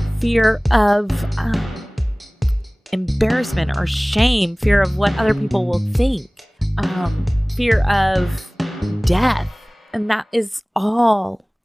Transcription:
0.00 G#1, tambourine
0.21 closed hi-hat
0.44 tambourine
0.65 kick, closed hi-hat, tambourine
0.88 tambourine
1.09 G#1, snare, closed hi-hat
1.32 closed hi-hat, tambourine
1.54 snare, closed hi-hat, tambourine
1.76 tambourine
1.98 kick, closed hi-hat
2.20 tambourine
2.42 kick, closed hi-hat, tambourine
2.64 tambourine
2.86 closed hi-hat
3.08 C#2, tambourine
3.30 snare, closed hi-hat, tambourine
3.52 C#2, tambourine
3.74 closed hi-hat
3.97 tambourine
4.19 kick, closed hi-hat, tambourine
4.41 tambourine
4.63 C#2, kick, closed hi-hat
4.85 closed hi-hat, tambourine
5.07 snare, closed hi-hat, tambourine
5.29 C#3, tambourine
5.51 B2, closed hi-hat
5.73 G#2, tambourine
5.95 kick, closed hi-hat, tambourine
6.17 tambourine
6.39 closed hi-hat
6.61 G#1, tambourine
6.83 snare, closed hi-hat, tambourine
7.05 G#1, tambourine
7.27 kick, closed hi-hat
7.49 tambourine
7.71 F#1, kick, closed hi-hat, tambourine
7.94 tambourine
8.15 G#1, snare, closed hi-hat
8.38 closed hi-hat, tambourine
8.60 snare, closed hi-hat, tambourine
8.82 G#2, tambourine
9.04 G#1, kick, crash

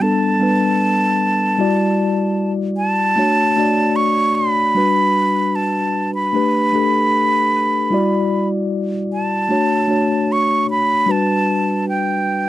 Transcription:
0.00 G3 B3 D4 A4 A5
0.39 G3 B3 D4 B4
1.58 G3 E4 F#4 D5
2.77 A5
3.16 A3 D4 F#4 C#5
3.56 A3 D4 F#4 D5
3.96 C#6
4.35 B5
4.75 G3 D4 F#4 B4
5.55 A5
6.15 B5
6.33 A3 D4 G4 B4
6.73 A3 D4 G4 A4
7.90 G3 E4 F#4 D5
9.13 A5
9.49 A3 D4 F#4 C#5
9.87 A3 D4 F#4 C#5
10.32 C#6
10.71 B5
11.06 G3 D4 F#4 B4
11.11 A5
11.89 G5

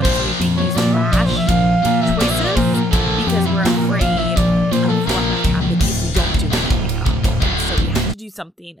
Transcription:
0.02 A#1 A#2 F3 A#3 C5, kick, crash
0.40 F2 A#2 F3, ride
0.57 A#2 F3 C#5
0.75 A#2 F3 D5, snare, ride
0.93 E5
1.12 A#1 A#2 F3 D5, kick, ride
1.25 F3 C5
1.30 A#2
1.37 E5
1.47 A#1 A#2 F3 F5, kick, ride
1.82 A#2 F3, ride
2.02 A#2 F3 E5
2.18 A#1 A#2 F3 A#3 D5, snare, ride
2.31 E5
2.44 D5
2.55 A#2 F3 C5, kick, ride
2.74 A#2 F3 A#4
2.91 A#1 A#2 F3 A#3 A4, kick, ride
3.27 F2 A#2 F3 G4, ride
3.45 A#2 F3 E4
3.63 A#2 F3 F4, snare, ride
3.77 A#4
3.90 D5
3.99 A#1 A#2 F3 F5, kick, ride
4.18 A#2 F3 E5
4.35 A#1 A#2 F3 D5, kick, ride
4.72 A#2 F3 C5, ride
4.88 A#2 F3 A4
5.05 A#1 A#2 F3 A#3 A#4
5.09 snare, ride
5.44 C#2 A#2 F3, kick, ride
5.61 A#2 F3
5.79 D1 D2 A2, kick, crash
6.15 D1 D2 A2, kick, ride
6.32 D1 D2 A2, kick
6.50 D#1 D#2 A#2, snare, ride
6.68 D1 D2 A2, kick
6.89 ride
7.05 D1 D2 A2, kick
7.23 D1 D2 A2, kick, ride
7.40 D1 D2 A2 D3, kick
7.60 ride
7.78 D1 D2 A2, kick
7.94 D1 D2 A2, snare, ride

